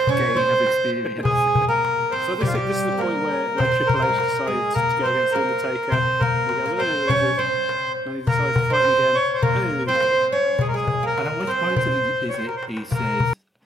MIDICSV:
0, 0, Header, 1, 4, 480
1, 0, Start_track
1, 0, Tempo, 584226
1, 1024, Time_signature, 4, 2, 24, 8
1, 10954, End_track
2, 0, Start_track
2, 0, Title_t, "Accordion"
2, 0, Program_c, 0, 21
2, 69, Note_on_c, 0, 73, 91
2, 289, Note_on_c, 0, 72, 88
2, 313, Note_off_c, 0, 73, 0
2, 744, Note_off_c, 0, 72, 0
2, 1019, Note_on_c, 0, 68, 81
2, 1356, Note_off_c, 0, 68, 0
2, 1385, Note_on_c, 0, 70, 92
2, 1735, Note_on_c, 0, 72, 75
2, 1755, Note_off_c, 0, 70, 0
2, 1972, Note_on_c, 0, 67, 73
2, 1987, Note_off_c, 0, 72, 0
2, 2029, Note_on_c, 0, 65, 65
2, 2038, Note_off_c, 0, 67, 0
2, 2081, Note_on_c, 0, 67, 79
2, 2093, Note_off_c, 0, 65, 0
2, 2452, Note_on_c, 0, 70, 76
2, 2466, Note_off_c, 0, 67, 0
2, 2930, Note_on_c, 0, 72, 88
2, 2953, Note_off_c, 0, 70, 0
2, 3177, Note_on_c, 0, 70, 92
2, 3185, Note_off_c, 0, 72, 0
2, 3239, Note_on_c, 0, 72, 74
2, 3240, Note_off_c, 0, 70, 0
2, 3292, Note_on_c, 0, 70, 90
2, 3298, Note_off_c, 0, 72, 0
2, 3661, Note_on_c, 0, 68, 85
2, 3672, Note_off_c, 0, 70, 0
2, 3886, Note_off_c, 0, 68, 0
2, 3896, Note_on_c, 0, 70, 94
2, 4130, Note_on_c, 0, 72, 80
2, 4148, Note_off_c, 0, 70, 0
2, 4369, Note_on_c, 0, 70, 82
2, 4385, Note_off_c, 0, 72, 0
2, 4846, Note_on_c, 0, 72, 89
2, 4872, Note_off_c, 0, 70, 0
2, 5091, Note_on_c, 0, 70, 93
2, 5104, Note_off_c, 0, 72, 0
2, 5575, Note_on_c, 0, 72, 99
2, 5594, Note_off_c, 0, 70, 0
2, 5809, Note_on_c, 0, 73, 107
2, 5829, Note_off_c, 0, 72, 0
2, 6060, Note_on_c, 0, 72, 84
2, 6066, Note_off_c, 0, 73, 0
2, 6510, Note_off_c, 0, 72, 0
2, 6801, Note_on_c, 0, 70, 98
2, 7164, Note_off_c, 0, 70, 0
2, 7168, Note_on_c, 0, 72, 101
2, 7514, Note_on_c, 0, 73, 96
2, 7528, Note_off_c, 0, 72, 0
2, 7671, Note_on_c, 0, 72, 53
2, 7698, Note_off_c, 0, 73, 0
2, 7738, Note_off_c, 0, 72, 0
2, 7741, Note_on_c, 0, 70, 89
2, 8078, Note_off_c, 0, 70, 0
2, 8110, Note_on_c, 0, 72, 101
2, 8443, Note_off_c, 0, 72, 0
2, 8479, Note_on_c, 0, 73, 87
2, 8715, Note_on_c, 0, 68, 79
2, 8719, Note_off_c, 0, 73, 0
2, 8770, Note_off_c, 0, 68, 0
2, 8777, Note_on_c, 0, 70, 65
2, 8827, Note_on_c, 0, 68, 82
2, 8828, Note_off_c, 0, 70, 0
2, 9075, Note_off_c, 0, 68, 0
2, 9088, Note_on_c, 0, 70, 85
2, 9430, Note_on_c, 0, 72, 85
2, 9447, Note_off_c, 0, 70, 0
2, 9654, Note_off_c, 0, 72, 0
2, 9667, Note_on_c, 0, 72, 77
2, 10056, Note_off_c, 0, 72, 0
2, 10097, Note_on_c, 0, 73, 66
2, 10166, Note_off_c, 0, 73, 0
2, 10168, Note_on_c, 0, 72, 57
2, 10239, Note_off_c, 0, 72, 0
2, 10243, Note_on_c, 0, 70, 59
2, 10314, Note_off_c, 0, 70, 0
2, 10324, Note_on_c, 0, 72, 64
2, 10392, Note_off_c, 0, 72, 0
2, 10629, Note_on_c, 0, 70, 85
2, 10954, Note_off_c, 0, 70, 0
2, 10954, End_track
3, 0, Start_track
3, 0, Title_t, "Oud"
3, 0, Program_c, 1, 24
3, 73, Note_on_c, 1, 61, 88
3, 235, Note_off_c, 1, 61, 0
3, 245, Note_on_c, 1, 61, 58
3, 297, Note_off_c, 1, 61, 0
3, 300, Note_on_c, 1, 60, 73
3, 749, Note_off_c, 1, 60, 0
3, 1011, Note_on_c, 1, 56, 55
3, 1382, Note_off_c, 1, 56, 0
3, 1385, Note_on_c, 1, 58, 70
3, 1745, Note_on_c, 1, 60, 72
3, 1755, Note_off_c, 1, 58, 0
3, 1977, Note_on_c, 1, 55, 76
3, 1992, Note_off_c, 1, 60, 0
3, 2085, Note_off_c, 1, 55, 0
3, 2095, Note_on_c, 1, 55, 74
3, 2400, Note_on_c, 1, 60, 49
3, 2414, Note_off_c, 1, 55, 0
3, 2453, Note_on_c, 1, 58, 73
3, 2461, Note_off_c, 1, 60, 0
3, 2942, Note_on_c, 1, 60, 69
3, 2953, Note_off_c, 1, 58, 0
3, 2998, Note_on_c, 1, 58, 64
3, 3003, Note_off_c, 1, 60, 0
3, 3052, Note_on_c, 1, 60, 73
3, 3058, Note_off_c, 1, 58, 0
3, 3304, Note_off_c, 1, 60, 0
3, 3305, Note_on_c, 1, 58, 67
3, 3357, Note_off_c, 1, 58, 0
3, 3360, Note_on_c, 1, 56, 60
3, 3417, Note_off_c, 1, 56, 0
3, 3448, Note_on_c, 1, 58, 75
3, 3673, Note_off_c, 1, 58, 0
3, 3676, Note_on_c, 1, 56, 73
3, 3904, Note_off_c, 1, 56, 0
3, 3907, Note_on_c, 1, 58, 76
3, 4130, Note_off_c, 1, 58, 0
3, 4154, Note_on_c, 1, 60, 72
3, 4397, Note_off_c, 1, 60, 0
3, 4400, Note_on_c, 1, 58, 78
3, 4874, Note_on_c, 1, 60, 73
3, 4888, Note_off_c, 1, 58, 0
3, 5114, Note_on_c, 1, 58, 75
3, 5118, Note_off_c, 1, 60, 0
3, 5460, Note_off_c, 1, 58, 0
3, 5470, Note_on_c, 1, 58, 71
3, 5585, Note_on_c, 1, 60, 75
3, 5592, Note_off_c, 1, 58, 0
3, 5833, Note_off_c, 1, 60, 0
3, 5837, Note_on_c, 1, 61, 96
3, 6067, Note_off_c, 1, 61, 0
3, 6070, Note_on_c, 1, 60, 78
3, 6516, Note_off_c, 1, 60, 0
3, 6793, Note_on_c, 1, 58, 64
3, 7149, Note_on_c, 1, 60, 75
3, 7161, Note_off_c, 1, 58, 0
3, 7744, Note_on_c, 1, 58, 84
3, 7766, Note_off_c, 1, 60, 0
3, 8116, Note_off_c, 1, 58, 0
3, 8122, Note_on_c, 1, 60, 89
3, 8173, Note_off_c, 1, 60, 0
3, 8175, Note_on_c, 1, 58, 65
3, 8227, Note_off_c, 1, 58, 0
3, 8235, Note_on_c, 1, 60, 79
3, 8479, Note_off_c, 1, 60, 0
3, 8482, Note_on_c, 1, 61, 77
3, 8717, Note_on_c, 1, 56, 71
3, 8721, Note_off_c, 1, 61, 0
3, 8814, Note_off_c, 1, 56, 0
3, 8823, Note_on_c, 1, 56, 63
3, 9059, Note_off_c, 1, 56, 0
3, 9062, Note_on_c, 1, 58, 72
3, 9371, Note_on_c, 1, 61, 55
3, 9375, Note_off_c, 1, 58, 0
3, 9423, Note_off_c, 1, 61, 0
3, 9426, Note_on_c, 1, 60, 72
3, 9606, Note_off_c, 1, 60, 0
3, 9610, Note_on_c, 1, 61, 50
3, 9663, Note_off_c, 1, 61, 0
3, 9666, Note_on_c, 1, 60, 66
3, 10056, Note_off_c, 1, 60, 0
3, 10604, Note_on_c, 1, 58, 62
3, 10954, Note_off_c, 1, 58, 0
3, 10954, End_track
4, 0, Start_track
4, 0, Title_t, "Darbuka"
4, 59, Note_on_c, 9, 64, 85
4, 141, Note_off_c, 9, 64, 0
4, 187, Note_on_c, 9, 62, 25
4, 269, Note_off_c, 9, 62, 0
4, 547, Note_on_c, 9, 63, 69
4, 629, Note_off_c, 9, 63, 0
4, 1028, Note_on_c, 9, 64, 93
4, 1110, Note_off_c, 9, 64, 0
4, 1276, Note_on_c, 9, 64, 89
4, 1359, Note_off_c, 9, 64, 0
4, 1399, Note_on_c, 9, 62, 26
4, 1481, Note_off_c, 9, 62, 0
4, 1517, Note_on_c, 9, 63, 69
4, 1599, Note_off_c, 9, 63, 0
4, 1755, Note_on_c, 9, 62, 25
4, 1837, Note_off_c, 9, 62, 0
4, 1875, Note_on_c, 9, 62, 23
4, 1958, Note_off_c, 9, 62, 0
4, 1997, Note_on_c, 9, 64, 85
4, 2079, Note_off_c, 9, 64, 0
4, 2124, Note_on_c, 9, 62, 24
4, 2207, Note_off_c, 9, 62, 0
4, 2241, Note_on_c, 9, 62, 25
4, 2323, Note_off_c, 9, 62, 0
4, 2475, Note_on_c, 9, 63, 67
4, 2557, Note_off_c, 9, 63, 0
4, 2958, Note_on_c, 9, 64, 85
4, 3040, Note_off_c, 9, 64, 0
4, 3200, Note_on_c, 9, 64, 84
4, 3282, Note_off_c, 9, 64, 0
4, 3316, Note_on_c, 9, 62, 25
4, 3398, Note_off_c, 9, 62, 0
4, 3436, Note_on_c, 9, 63, 71
4, 3519, Note_off_c, 9, 63, 0
4, 3794, Note_on_c, 9, 62, 21
4, 3876, Note_off_c, 9, 62, 0
4, 3914, Note_on_c, 9, 64, 70
4, 3996, Note_off_c, 9, 64, 0
4, 4043, Note_on_c, 9, 62, 24
4, 4125, Note_off_c, 9, 62, 0
4, 4394, Note_on_c, 9, 63, 67
4, 4476, Note_off_c, 9, 63, 0
4, 4865, Note_on_c, 9, 64, 92
4, 4947, Note_off_c, 9, 64, 0
4, 5105, Note_on_c, 9, 64, 86
4, 5187, Note_off_c, 9, 64, 0
4, 5214, Note_on_c, 9, 62, 24
4, 5296, Note_off_c, 9, 62, 0
4, 5332, Note_on_c, 9, 63, 67
4, 5415, Note_off_c, 9, 63, 0
4, 5702, Note_on_c, 9, 62, 20
4, 5784, Note_off_c, 9, 62, 0
4, 5829, Note_on_c, 9, 64, 87
4, 5911, Note_off_c, 9, 64, 0
4, 5952, Note_on_c, 9, 62, 22
4, 6034, Note_off_c, 9, 62, 0
4, 6319, Note_on_c, 9, 63, 67
4, 6401, Note_off_c, 9, 63, 0
4, 6797, Note_on_c, 9, 64, 99
4, 6879, Note_off_c, 9, 64, 0
4, 7031, Note_on_c, 9, 64, 98
4, 7113, Note_off_c, 9, 64, 0
4, 7158, Note_on_c, 9, 62, 26
4, 7240, Note_off_c, 9, 62, 0
4, 7270, Note_on_c, 9, 63, 70
4, 7352, Note_off_c, 9, 63, 0
4, 7632, Note_on_c, 9, 62, 22
4, 7714, Note_off_c, 9, 62, 0
4, 7745, Note_on_c, 9, 64, 95
4, 7827, Note_off_c, 9, 64, 0
4, 7859, Note_on_c, 9, 62, 23
4, 7941, Note_off_c, 9, 62, 0
4, 8220, Note_on_c, 9, 63, 73
4, 8302, Note_off_c, 9, 63, 0
4, 8699, Note_on_c, 9, 64, 85
4, 8781, Note_off_c, 9, 64, 0
4, 8935, Note_on_c, 9, 64, 86
4, 9017, Note_off_c, 9, 64, 0
4, 9183, Note_on_c, 9, 63, 77
4, 9265, Note_off_c, 9, 63, 0
4, 9423, Note_on_c, 9, 62, 28
4, 9505, Note_off_c, 9, 62, 0
4, 9551, Note_on_c, 9, 62, 25
4, 9633, Note_off_c, 9, 62, 0
4, 9665, Note_on_c, 9, 64, 84
4, 9747, Note_off_c, 9, 64, 0
4, 9783, Note_on_c, 9, 62, 25
4, 9865, Note_off_c, 9, 62, 0
4, 9903, Note_on_c, 9, 62, 28
4, 9985, Note_off_c, 9, 62, 0
4, 10139, Note_on_c, 9, 63, 52
4, 10221, Note_off_c, 9, 63, 0
4, 10261, Note_on_c, 9, 62, 61
4, 10343, Note_off_c, 9, 62, 0
4, 10374, Note_on_c, 9, 63, 65
4, 10456, Note_off_c, 9, 63, 0
4, 10491, Note_on_c, 9, 62, 84
4, 10573, Note_off_c, 9, 62, 0
4, 10614, Note_on_c, 9, 64, 92
4, 10696, Note_off_c, 9, 64, 0
4, 10846, Note_on_c, 9, 64, 83
4, 10928, Note_off_c, 9, 64, 0
4, 10954, End_track
0, 0, End_of_file